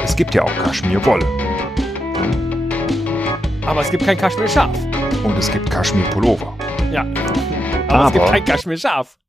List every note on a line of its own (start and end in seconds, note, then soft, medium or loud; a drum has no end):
0.00 0.10 E3 medium
0.00 0.10 D4 medium
0.00 0.09 G#4 medium
0.00 0.45 E5 medium
0.09 0.60 A1 medium
0.09 kick loud
0.09 ride medium
0.28 muted overdriven electric guitar stroke medium
0.47 0.59 A2 medium
0.47 0.59 G3 medium
0.47 0.59 C#4 medium
0.47 0.59 F#4 loud
0.47 0.52 G4 medium
0.47 0.52 B4 loud
0.47 ride medium
0.56 0.66 C#4 medium
0.56 0.65 F#4 medium
0.56 0.66 G4 medium
0.56 0.65 B4 medium
0.65 0.99 C#2 medium
0.65 muted overdriven electric guitar stroke soft
0.65 snare loud
0.65 ride medium
0.84 1.06 A2 medium
0.84 1.06 G3 medium
0.84 1.06 C#4 medium
0.84 1.06 F#4 medium
1.03 1.19 D2 medium
1.03 1.12 C#4 medium
1.03 1.12 F#4 medium
1.03 1.12 G4 medium
1.03 1.12 A4 medium
1.03 1.40 B4 loud
1.03 snare soft
1.03 ride medium
1.21 1.55 C#2 medium
1.21 muted overdriven electric guitar stroke medium
1.21 kick loud
1.21 ride medium
1.39 1.62 A2 medium
1.39 1.62 G3 medium
1.39 1.62 C#4 medium
1.39 1.61 F#4 medium
1.44 1.62 A#4 medium
1.58 1.75 C#2 medium
1.58 1.68 C#4 medium
1.58 1.68 F#4 medium
1.58 1.68 G4 medium
1.58 1.68 A4 medium
1.58 1.78 A4 medium
1.58 ride medium
1.77 2.27 C#2 medium
1.77 kick medium
1.77 snare loud
1.77 ride medium
1.82 1.97 G4 medium
1.96 muted overdriven electric guitar stroke medium
2.00 2.16 E4 medium
2.14 2.23 C#4 medium
2.14 3.24 E4 medium
2.14 2.24 F#4 medium
2.14 2.24 G4 medium
2.14 2.24 B4 medium
2.14 snare soft
2.14 ride medium
2.24 2.33 A2 medium
2.24 2.33 G3 medium
2.24 2.33 C#4 medium
2.24 2.33 F#4 medium
2.33 2.82 E1 medium
2.33 kick loud
2.33 ride medium
2.52 muted overdriven electric guitar stroke medium
2.70 2.82 E3 medium
2.70 2.83 D4 medium
2.70 2.75 G#4 medium
2.70 2.83 G#4 medium
2.70 2.75 C#5 medium
2.70 2.83 C#5 medium
2.70 ride medium
2.79 2.88 D4 medium
2.79 2.88 F#4 medium
2.79 2.89 G#4 medium
2.79 2.89 C#5 medium
2.88 3.22 G#1 medium
2.88 muted overdriven electric guitar stroke soft
2.88 snare loud
2.88 ride medium
3.07 3.29 E3 medium
3.07 3.29 D4 medium
3.07 3.29 G#4 medium
3.07 3.29 C#5 medium
3.25 3.42 A1 medium
3.25 3.35 D4 medium
3.25 3.35 F#4 medium
3.25 3.35 G#4 medium
3.25 3.35 C#5 loud
3.25 snare soft
3.25 ride medium
3.44 3.78 G#1 loud
3.44 muted overdriven electric guitar stroke medium
3.44 kick loud
3.44 ride medium
3.63 3.85 E3 medium
3.63 3.85 D4 medium
3.63 3.85 G#4 medium
3.63 3.84 C#5 medium
3.81 3.98 G#1 medium
3.81 3.91 D4 medium
3.81 3.91 F#4 medium
3.81 3.91 G#4 medium
3.81 3.91 C#5 medium
3.81 4.19 C#5 medium
3.81 ride medium
4.00 4.50 G#1 medium
4.00 snare loud
4.00 ride medium
4.19 4.38 B4 medium
4.19 muted overdriven electric guitar stroke soft
4.37 4.46 D4 medium
4.37 4.46 F#4 medium
4.37 4.47 G#4 medium
4.37 4.59 G#4 medium
4.37 4.47 E5 medium
4.37 ride medium
4.46 4.62 E3 medium
4.46 4.61 D4 medium
4.46 4.61 G#4 medium
4.46 4.61 C#5 medium
4.56 5.05 E1 loud
4.56 4.77 F#4 medium
4.56 kick loud
4.56 ride medium
4.74 4.94 E4 medium
4.74 muted overdriven electric guitar stroke soft
4.93 5.05 E3 medium
4.93 5.12 C#4 loud
4.93 5.05 D4 medium
4.93 4.98 G#4 medium
4.93 5.05 G#4 medium
4.93 5.05 C#5 loud
4.93 4.98 E5 medium
4.93 snare soft
4.93 ride medium
5.02 5.11 D4 medium
5.02 5.11 F#4 medium
5.02 5.11 G#4 medium
5.02 5.11 C#5 medium
5.11 5.45 G#1 medium
5.11 5.33 B3 medium
5.11 muted overdriven electric guitar stroke soft
5.11 snare loud
5.11 ride medium
5.30 5.52 E3 medium
5.30 5.50 G#3 medium
5.30 5.52 D4 medium
5.30 5.52 G#4 medium
5.30 5.51 C#5 medium
5.48 5.65 A1 medium
5.48 6.04 G#3 medium
5.48 5.58 D4 medium
5.48 5.58 F#4 medium
5.48 5.58 G#4 medium
5.48 5.58 C#5 medium
5.48 ride medium
5.67 6.01 G#1 medium
5.67 muted overdriven electric guitar stroke soft
5.67 kick loud
5.67 ride medium
5.85 6.08 E3 medium
5.85 6.08 D4 medium
5.85 6.08 G#4 medium
5.85 6.07 C#5 medium
6.04 6.21 G#1 medium
6.04 6.14 D4 medium
6.04 6.14 F#4 medium
6.04 6.13 G#4 medium
6.04 6.14 C#5 medium
6.04 ride medium
6.23 6.73 G#1 medium
6.23 kick medium
6.23 snare loud
6.23 ride medium
6.41 muted overdriven electric guitar stroke medium
6.59 6.69 D4 medium
6.59 6.69 F#4 medium
6.59 6.69 G#4 medium
6.59 6.69 C#5 medium
6.59 snare soft
6.59 ride medium
6.69 6.79 E3 medium
6.69 6.79 D4 medium
6.69 6.78 G#4 medium
6.69 6.78 C#5 medium
6.79 7.29 A1 loud
6.79 7.16 C#4 loud
6.79 kick loud
6.79 snare soft
6.79 ride medium
6.97 muted overdriven electric guitar stroke soft
7.16 7.28 A2 medium
7.16 7.28 G3 medium
7.16 7.28 C#4 medium
7.16 7.36 E4 medium
7.16 7.28 F#4 medium
7.16 7.21 G4 medium
7.16 7.21 B4 medium
7.16 ride medium
7.25 7.34 C#4 medium
7.25 7.34 F#4 medium
7.25 7.34 G4 medium
7.25 7.34 B4 medium
7.34 7.68 C#2 medium
7.34 muted overdriven electric guitar stroke soft
7.34 snare loud
7.34 ride medium
7.39 7.57 F#4 medium
7.53 7.75 A2 medium
7.53 7.75 G3 medium
7.53 7.75 C#4 medium
7.53 7.74 F#4 medium
7.57 7.73 E4 medium
7.72 7.88 D2 medium
7.72 7.81 C#4 medium
7.72 7.81 F#4 medium
7.72 7.91 F#4 loud
7.72 7.81 G4 medium
7.72 7.81 B4 medium
7.72 ride medium
7.90 8.24 C#2 medium
7.90 muted overdriven electric guitar stroke soft
7.90 kick loud
7.90 ride medium
7.94 8.10 A4 medium
8.08 8.31 A2 medium
8.08 8.31 G3 medium
8.08 8.30 C#4 medium
8.08 8.30 F#4 medium
8.13 8.29 F#4 medium
8.28 8.44 C#2 medium
8.28 8.37 C#4 medium
8.28 8.37 F#4 medium
8.28 8.37 G4 medium
8.28 8.48 A4 medium
8.28 8.37 B4 medium
8.28 ride medium
8.46 8.61 C#2 medium
8.46 8.61 B4 medium
8.46 snare loud
8.46 ride medium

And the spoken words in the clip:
es gibt ja auch Kaschmirwolle. Ne? Aber es gibt kein Kaschmir-Schaf. Und es gibt Kaschmirpullover. Ja. Aber, es gibt Aber- kein Kaschmir-Schaf.